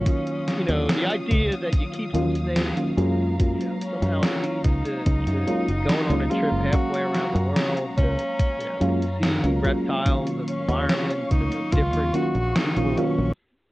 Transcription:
Already playing: string section F#3 F5, tenor saxophone C#4
0.04 fm electric piano D#3 F#3 A#3 C#4 F4, string section D#6, kick, closed hi-hat
0.27 closed hi-hat
0.48 snare, closed hi-hat
0.69 fingered electric bass D#2, closed hi-hat
0.89 snare, closed hi-hat
1.10 closed hi-hat
1.31 fingered electric bass C#2, kick, closed hi-hat
1.52 closed hi-hat
1.73 kick, closed hi-hat
1.93 closed hi-hat
2.13 fingered electric bass D#2, fm electric piano D#3 F#3 A#3 C#4 F4, closed hi-hat
2.35 closed hi-hat
2.56 snare, closed hi-hat
2.76 fm electric piano D#3 F#3 A#3 C#4 F4, closed hi-hat
2.97 fingered electric bass F#2, fm electric piano F#3 G#3 A#3 C#4 F4, string section A#5, closed hi-hat
3.38 fm electric piano F#3 G#3 A#3 C#4 F4, kick, closed hi-hat
3.60 closed hi-hat
3.81 tenor saxophone C#4, closed hi-hat
4.02 fingered electric bass F#2, closed hi-hat
4.23 snare, closed hi-hat
4.44 closed hi-hat
4.64 fingered electric bass C#2, tenor saxophone D#4, kick, closed hi-hat
4.86 closed hi-hat
5.06 fingered electric bass C#2, kick, closed hi-hat
5.27 fingered electric bass F#2, closed hi-hat
5.47 fm electric piano F#3 G#3 A#3 C#4 F4, closed hi-hat
5.68 fingered electric bass F#1, closed hi-hat
5.89 snare, closed hi-hat
6.09 fingered electric bass C#2, fm electric piano F#3 G#3 A#3 C#4 F4, closed hi-hat
6.30 fm electric piano F#3 G#3 A#3 C#4 F4, tenor saxophone F4, closed hi-hat
6.52 fingered electric bass F#1
6.71 fm electric piano F#3 G#3 A#3 C#4 F5, tenor saxophone F#4, kick, closed hi-hat
6.94 closed hi-hat
7.14 snare, closed hi-hat
7.35 fingered electric bass F#2, closed hi-hat
7.56 snare, closed hi-hat
7.77 closed hi-hat
7.97 fingered electric bass C#2, tenor saxophone C#4, kick, closed hi-hat
8.19 closed hi-hat
8.39 kick, closed hi-hat
8.60 closed hi-hat
8.80 fingered electric bass F#2, fm electric piano F#3 G#3 A#3 C#4 F4, closed hi-hat
9.02 closed hi-hat
9.23 snare, closed hi-hat
9.43 fingered electric bass C#2, fm electric piano F#3 G#3 A#3 C#4 F4, closed hi-hat
9.63 fm electric piano F#3 G#3 A#3 C#4 F4, kick, closed hi-hat
10.04 fm electric piano D#3 F#3 A#3 C#4 F4, string section F5 C#6, kick, closed hi-hat
10.27 closed hi-hat
10.47 tenor saxophone C#4, closed hi-hat
10.68 fingered electric bass D#2, closed hi-hat
10.89 snare, closed hi-hat
11.10 closed hi-hat
11.31 fingered electric bass C#2, tenor saxophone D#4, kick, closed hi-hat
11.52 closed hi-hat
11.73 fingered electric bass C#2, tenor saxophone F4, kick, closed hi-hat
11.93 fingered electric bass D#2, closed hi-hat
12.14 fm electric piano D#3 F#3 A#3 C#4 F4, tenor saxophone F#4, closed hi-hat
12.35 fingered electric bass A#1, closed hi-hat
12.56 tenor saxophone D#4, snare, closed hi-hat
12.76 fingered electric bass A#1, fm electric piano D#3 F#3 A#3 C#4 F4, closed hi-hat
12.97 fm electric piano D#3 F#3 A#3 C#4 F4, tenor saxophone C#4, closed hi-hat
13.18 fingered electric bass A#1

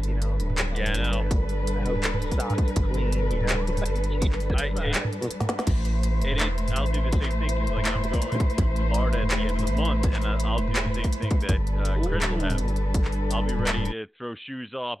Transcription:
Already playing: 808-style bass G1, cello section G3 D4 A4 B4
0.03 closed hi-hat
0.22 closed hi-hat
0.40 808-style bass D1, closed hi-hat
0.50 mid tom
0.58 clap, closed hi-hat
0.76 closed hi-hat
0.86 mid tom, open hi-hat
0.94 808-style bass G1, closed hi-hat
1.04 open hi-hat
1.13 closed hi-hat
1.31 kick, closed hi-hat
1.49 open hi-hat
1.67 closed hi-hat
1.85 808-style bass D1, closed hi-hat
1.95 mid tom
2.04 clap, closed hi-hat
2.14 mid tom
2.22 closed hi-hat
2.32 kick, open hi-hat
2.40 closed hi-hat
2.50 mid tom, open hi-hat
2.58 kick, closed hi-hat
2.68 open hi-hat
2.76 808-style bass G1, kick, closed hi-hat
2.94 closed hi-hat
3.12 closed hi-hat
3.31 808-style bass D1, closed hi-hat
3.41 mid tom
3.49 clap, closed hi-hat
3.67 closed hi-hat
3.77 mid tom, open hi-hat
3.85 808-style bass G1, closed hi-hat
3.96 open hi-hat
4.04 closed hi-hat
4.22 kick, closed hi-hat
4.32 clap
4.40 open hi-hat
4.50 kick
4.58 closed hi-hat
4.76 808-style bass D1, closed hi-hat
4.86 mid tom
4.94 clap, closed hi-hat
5.04 mid tom
5.13 closed hi-hat
5.22 open hi-hat
5.31 closed hi-hat
5.40 snare, mid tom, open hi-hat
5.49 snare, closed hi-hat
5.59 snare, open hi-hat
5.67 808-style bass A1, cello section A3 E4 B4 C5, kick, closed hi-hat, crash
5.85 closed hi-hat
6.03 closed hi-hat
6.21 808-style bass E1, closed hi-hat
6.31 mid tom
6.40 clap, closed hi-hat
6.58 closed hi-hat
6.68 mid tom, open hi-hat
6.76 808-style bass A1, closed hi-hat
6.86 open hi-hat
6.94 closed hi-hat
7.12 kick, closed hi-hat
7.23 clap
7.31 open hi-hat
7.49 closed hi-hat
7.67 808-style bass E1, closed hi-hat
7.77 mid tom
7.85 clap, closed hi-hat
7.95 mid tom
8.04 closed hi-hat
8.14 kick, open hi-hat
8.22 closed hi-hat
8.32 mid tom, open hi-hat
8.40 kick, closed hi-hat
8.50 open hi-hat
8.58 808-style bass A1, kick, closed hi-hat
8.76 closed hi-hat
8.94 closed hi-hat
9.13 808-style bass E1, closed hi-hat
9.22 mid tom
9.31 clap, closed hi-hat
9.49 closed hi-hat
9.59 mid tom, open hi-hat
9.67 808-style bass A1, closed hi-hat
9.77 open hi-hat
9.85 closed hi-hat
10.03 kick, closed hi-hat
10.13 clap
10.21 open hi-hat
10.40 closed hi-hat
10.58 808-style bass E1, closed hi-hat
10.68 mid tom
10.76 clap, closed hi-hat
10.86 mid tom
10.94 closed hi-hat
11.04 kick, open hi-hat
11.12 closed hi-hat
11.22 mid tom, open hi-hat
11.31 kick, closed hi-hat
11.40 open hi-hat
11.49 808-style bass G1, cello section G3 D4 A4, kick, closed hi-hat
11.67 closed hi-hat
11.85 closed hi-hat
12.03 808-style bass D1, closed hi-hat
12.13 mid tom
12.22 clap, closed hi-hat
12.40 closed hi-hat
12.50 mid tom, open hi-hat
12.58 808-style bass G1, closed hi-hat
12.68 open hi-hat
12.76 closed hi-hat
12.94 kick, closed hi-hat
13.04 clap
13.12 open hi-hat
13.31 closed hi-hat
13.49 808-style bass D1, closed hi-hat
13.59 mid tom
13.67 clap, closed hi-hat
13.77 mid tom
13.85 closed hi-hat

